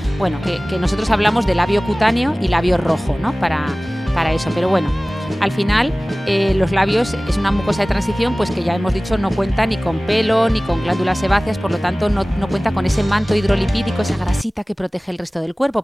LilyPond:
<<
  \new Staff \with { instrumentName = "Lead electric guitar" } { \time 4/4 \key g \minor \tempo 4 = 150 r4 f''4 d''8 c''8 bes'4~ | bes'4 r2. | r4 g''4 d''8 c''8 c''4~ | c''4 r2 g''8 bes''8 |
r4 f''4 d''8 c''8 bes'4~ | bes'4 r2. | r4 g''4 d''8 c''8 c''4 | r1 |
r1 | }
  \new Staff \with { instrumentName = "Tonewheel organ" } { \time 4/4 \key g \minor r1 | r1 | r1 | r1 |
r1 | r1 | r1 | r1 |
<d' g' bes' d''>1 | }
  \new Staff \with { instrumentName = "Overdriven electric guitar" } { \clef bass \time 4/4 \key g \minor <g, d g>8 <g, d g>8 <g, d g>8 <g, d g>8 <g, d g>8 <g, d g>8 <g, d g>8 <bes, f bes>8 | <bes, f bes>8 <bes, f bes>8 <bes, f bes>8 <bes, f bes>8 <bes, f bes>8 <bes, f bes>8 <bes, f bes>8 <c g c'>8 | <c g c'>8 <c g c'>8 <c g c'>8 <c g c'>8 <c g c'>8 <c g c'>8 <c g c'>8 <c g c'>8 | <ees bes ees'>8 <ees bes ees'>8 <ees bes ees'>8 <ees bes ees'>8 <ees bes ees'>8 <ees bes ees'>8 <ees bes ees'>8 <ees bes ees'>8 |
<g, d g>8 <g, d g>8 <g, d g>8 <g, d g>8 <g, d g>8 <g, d g>8 <g, d g>8 <bes, f bes>8 | <bes, f bes>8 <bes, f bes>8 <bes, f bes>8 <bes, f bes>8 <bes, f bes>8 <bes, f bes>8 <bes, f bes>8 <c g c'>8 | <c g c'>8 <c g c'>8 <c g c'>8 <c g c'>8 <c g c'>8 <c g c'>8 <c g c'>8 <c g c'>8 | <ees bes ees'>8 <ees bes ees'>8 <ees bes ees'>8 <ees bes ees'>8 <f, c f>8 <f, c f>8 <f, c f>8 <f, c f>8 |
<g, d g>8 <g, d>8 <g, d>8 <bes, f bes>8 <g d' g'>8 <f c' f'>8 <g, d>8 <g, d g>8 | }
  \new Staff \with { instrumentName = "Picked electric bass" } { \clef bass \time 4/4 \key g \minor g,,8 bes,,8 c,8 ees,8 g,8 f,8 ees,8 bes,,8 | bes,,8 d,8 ees,8 g,8 bes,8 g,8 g,8 c,8 | c,8 e,8 f,8 a,8 c8 bes,8 a,8 g,8 | ees,8 g,8 g,8 c8 ees8 c8 c8 bes,8 |
g,,8 bes,,8 c,8 ees,8 g,8 f,8 ees,8 bes,,8 | bes,,8 d,8 ees,8 g,8 bes,8 g,8 b,,8 c,8 | c,8 e,8 f,8 a,8 c8 bes,8 a,8 d,8 | ees,8 g,8 g,8 e,8 f,,8 ees,8 d,8 f,,8 |
g,,8 g,,8 g,,8 bes,,8 g,8 f,8 g,,8 g,,8 | }
  \new DrumStaff \with { instrumentName = "Drums" } \drummode { \time 4/4 <cymc bd>4 <hho sn>4 <hho bd>8 bd8 <hho sn>8 bd8 | hho4 <hho sn>4 <hho bd>8 bd8 <hho sn>8 bd8 | hho4 <hho sn>4 <hho bd>8 bd8 <hho sn>4 | <hho bd>4 <hho sn>4 <hho bd>8 bd8 <hho sn>4 |
<hho bd>4 <hho sn>4 <hho bd>8 bd8 <hho sn>8 bd8 | hho4 <hho sn>4 <hho bd>8 bd8 <hho sn>8 bd8 | hho4 <hho sn>4 <hho bd>8 bd8 <hho sn>4 | <hho bd>4 <hho sn>4 <hho bd>8 bd8 <hho sn>4 |
<cymc bd>8 cymr8 <cymr sn>8 <bd cymr>16 sn16 <bd cymr>8 cymr8 <cymr sn>8 <bd cymr>8 | }
>>